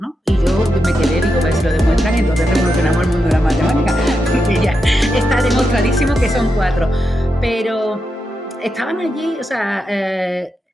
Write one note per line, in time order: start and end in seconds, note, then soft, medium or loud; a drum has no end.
0.27 0.55 F1 loud
0.27 0.54 A3 medium
0.27 0.32 E4 medium
0.27 0.54 F4 medium
0.27 0.54 G4 medium
0.27 0.54 C5 medium
0.27 0.54 E5 loud
0.27 kick loud
0.27 closed hi-hat medium
0.38 0.40 G4 loud
0.46 0.49 E4 loud
0.46 snare medium
0.46 closed hi-hat medium
0.57 0.93 F1 medium
0.57 0.92 A3 loud
0.57 0.92 F4 medium
0.57 0.92 G4 medium
0.57 0.61 A4 medium
0.57 0.92 C5 medium
0.57 0.92 E5 loud
0.65 0.73 E4 medium
0.65 closed hi-hat medium
0.76 0.78 C5 medium
0.84 0.89 E4 medium
0.84 0.95 F6 medium
0.84 open hi-hat medium
0.95 1.21 F1 loud
0.95 1.20 A3 medium
0.95 1.20 F4 medium
0.95 0.97 G4 loud
0.95 1.20 G4 medium
0.95 1.20 C5 medium
0.95 1.20 E5 loud
1.03 1.06 E4 loud
1.03 snare loud
1.03 closed hi-hat medium
1.14 1.18 A4 medium
1.22 1.53 F1 medium
1.22 1.49 A3 medium
1.22 1.30 E4 medium
1.22 1.49 F4 medium
1.22 1.49 G4 medium
1.22 1.49 C5 medium
1.22 1.49 F5 loud
1.22 1.33 A6 medium
1.22 closed hi-hat medium
1.33 1.35 C5 medium
1.41 1.46 E4 medium
1.41 closed hi-hat medium
1.52 1.78 F2 loud
1.52 1.77 A3 medium
1.52 1.77 F4 medium
1.52 1.54 G4 loud
1.52 1.77 G4 medium
1.52 1.77 C5 medium
1.52 1.77 D5 medium
1.52 closed hi-hat medium
1.60 1.63 E4 loud
1.60 kick medium
1.60 closed hi-hat medium
1.71 1.75 A4 medium
1.71 1.79 A6 medium
1.79 2.06 A#1 loud
1.79 2.06 A#3 medium
1.79 1.86 D4 medium
1.79 2.06 F4 medium
1.79 2.06 A4 medium
1.79 2.06 D5 medium
1.79 2.06 F5 loud
1.79 kick loud
1.79 closed hi-hat medium
1.89 1.92 D5 medium
1.98 2.03 D4 medium
1.98 snare medium
1.98 closed hi-hat medium
2.08 2.44 A#1 medium
2.08 2.44 A#3 medium
2.08 2.44 F4 medium
2.08 2.11 A4 loud
2.08 2.44 A4 medium
2.08 2.44 D5 medium
2.08 2.44 F5 loud
2.08 2.14 C7 medium
2.17 2.20 D4 loud
2.17 2.24 C7 medium
2.17 closed hi-hat medium
2.27 2.32 A#4 medium
2.36 2.43 D4 medium
2.36 2.53 C7 medium
2.36 open hi-hat medium
2.46 2.72 A#1 loud
2.46 2.72 A#3 medium
2.46 2.72 F4 medium
2.46 2.72 A4 medium
2.46 2.72 D5 medium
2.46 2.49 D5 medium
2.46 2.72 F5 loud
2.55 2.60 D4 medium
2.55 2.64 A6 medium
2.55 snare loud
2.55 closed hi-hat medium
2.65 2.68 A4 loud
2.65 3.16 G6 medium
2.74 3.01 A#1 medium
2.74 3.01 A#3 loud
2.74 2.77 D4 loud
2.74 3.01 F4 medium
2.74 3.01 A4 medium
2.74 3.01 D5 medium
2.74 3.01 G5 loud
2.74 closed hi-hat medium
2.84 2.89 A#4 medium
2.93 3.00 D4 medium
2.93 closed hi-hat medium
3.03 3.29 A1 loud
3.03 3.29 C4 medium
3.03 3.29 F4 medium
3.03 3.29 A4 medium
3.03 3.06 D5 medium
3.03 3.29 D5 medium
3.03 3.29 E5 medium
3.03 kick medium
3.03 closed hi-hat medium
3.12 3.17 D4 medium
3.12 closed hi-hat medium
3.22 3.25 F4 loud
3.30 3.58 A1 medium
3.30 3.57 C4 medium
3.30 3.58 C4 medium
3.30 3.34 D4 loud
3.30 3.58 E4 medium
3.30 3.58 F4 medium
3.30 3.58 A4 medium
3.30 3.58 A4 loud
3.30 3.58 D5 medium
3.30 3.58 E5 loud
3.30 kick loud
3.30 closed hi-hat medium
3.41 3.46 A4 medium
3.50 3.57 D4 medium
3.50 snare medium
3.50 closed hi-hat medium
3.58 3.96 A1 loud
3.58 4.80 C4 loud
3.58 3.96 C4 medium
3.58 3.96 F4 medium
3.58 4.81 F4 medium
3.58 3.96 A4 medium
3.58 4.82 A4 loud
3.58 3.63 C5 medium
3.58 3.96 D5 medium
3.58 4.81 E5 medium
3.58 3.96 E5 loud
3.69 3.74 D4 medium
3.69 closed hi-hat medium
3.79 3.82 F4 loud
3.88 3.91 D4 loud
3.88 3.98 F6 medium
3.88 open hi-hat medium
3.98 4.24 A1 loud
3.98 4.24 C4 medium
3.98 4.24 F4 medium
3.98 4.02 A4 medium
3.98 4.24 A4 medium
3.98 4.24 D5 medium
3.98 4.24 E5 loud
4.07 4.14 D4 medium
4.07 snare loud
4.07 closed hi-hat medium
4.17 4.20 C5 medium
4.26 4.53 A1 medium
4.26 4.53 C4 loud
4.26 4.31 D4 medium
4.26 4.53 F4 medium
4.26 4.53 A4 medium
4.26 4.53 D5 medium
4.26 4.53 F5 loud
4.26 4.36 A6 medium
4.26 closed hi-hat medium
4.36 4.39 F4 loud
4.45 4.48 D4 loud
4.45 closed hi-hat medium
4.55 4.81 A1 loud
4.55 4.81 C4 medium
4.55 4.81 F4 medium
4.55 4.59 A4 medium
4.55 4.81 A4 medium
4.55 4.81 D5 medium
4.55 4.81 E5 medium
4.55 closed hi-hat medium
4.64 4.71 D4 medium
4.64 kick medium
4.64 closed hi-hat medium
4.74 4.77 C5 medium
4.74 4.83 A6 medium
4.82 5.10 G1 medium
4.82 5.09 A#3 medium
4.82 5.10 A#3 medium
4.82 5.10 D4 medium
4.82 4.88 D4 medium
4.82 5.10 F4 medium
4.82 5.10 G4 medium
4.82 5.10 A4 loud
4.82 5.10 D5 medium
4.82 5.10 F5 loud
4.82 kick loud
4.82 closed hi-hat medium
4.93 4.96 G4 medium
5.02 5.05 D4 loud
5.02 5.29 A6 medium
5.02 snare medium
5.02 closed hi-hat medium
5.10 5.48 G1 loud
5.10 6.13 A#3 loud
5.10 5.48 A#3 loud
5.10 6.14 D4 medium
5.10 5.48 F4 medium
5.10 6.15 F4 medium
5.10 5.48 G4 medium
5.10 6.15 A4 loud
5.10 5.16 A#4 medium
5.10 5.48 D5 medium
5.10 5.48 F5 loud
5.21 5.28 D4 medium
5.21 closed hi-hat medium
5.31 5.34 D5 medium
5.31 5.37 F6 medium
5.40 5.45 D4 medium
5.40 5.47 F6 medium
5.40 open hi-hat medium
5.50 5.76 G1 loud
5.50 5.76 A#3 medium
5.50 5.76 F4 medium
5.50 5.53 G4 loud
5.50 5.76 G4 medium
5.50 5.76 D5 medium
5.50 5.76 F5 loud
5.50 snare medium
5.59 5.62 D4 loud
5.59 snare loud
5.59 closed hi-hat medium
5.69 5.73 A#4 medium
5.78 6.05 G1 medium
5.78 6.05 A#3 loud
5.78 6.05 F4 medium
5.78 5.83 G4 loud
5.78 6.05 G4 medium
5.78 6.05 D5 medium
5.78 6.05 G5 loud
5.78 closed hi-hat medium
5.88 5.92 F4 loud
5.97 6.02 F4 medium
5.97 6.07 G6 medium
5.97 closed hi-hat medium
6.07 6.15 G1 loud
6.07 6.16 A#3 medium
6.07 6.11 F4 medium
6.07 6.15 F4 medium
6.07 6.15 G4 medium
6.07 6.16 D5 medium
6.07 6.15 E5 medium
6.07 kick medium
6.07 closed hi-hat medium
6.13 7.45 F1 loud
6.13 9.42 A3 medium
6.13 9.39 C4 medium
6.13 9.42 F4 medium
6.13 9.42 G4 medium
6.13 9.43 G4 medium
6.13 9.42 C5 medium
6.13 9.41 E5 medium
6.13 6.51 E5 medium
6.13 9.42 E5 loud
6.13 6.35 C7 medium
6.13 kick loud
6.13 crash medium
6.19 9.45 A4 medium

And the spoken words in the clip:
¿no? Y yo me quedé, digo, para ver si lo demuestran, entonces revolucionamos el mundo de la matemática, porque ya está demostradísimo que son cuatro pero estaban allí, o sea, eh,